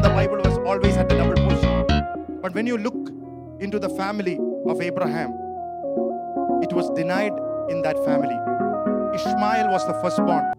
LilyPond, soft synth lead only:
\new Staff \with { instrumentName = "Soft synth lead" } { \time 4/4 \key ees \minor \tempo 4 = 114 ees''16 des''8 bes'16 ces''8 des''4. des''8 f''8 | f''8 ees''8 des''8 f''8 f''8 ees''8 des''8 ees''8 | ees''8 des''8 des''8 ges''8 ges''8 f''8 des''8 f''8 | f''8 ees''8 des''8 ees''8 ees''8 des''8 des''8 f''8 |
f''8 ees''8 ees''8 ges''8 ges''8 ees''8 ees''8 ges''8 | }